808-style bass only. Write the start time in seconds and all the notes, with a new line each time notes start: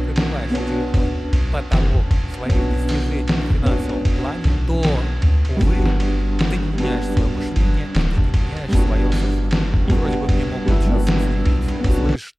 Already playing: B1
0.94 D2
1.33 B1
1.72 F#1
2.50 B1
4.45 B1
5.23 D2
5.61 G1
7.17 B1
7.56 G1
7.95 D1
8.73 G1
10.68 G1
11.46 B1
11.85 B1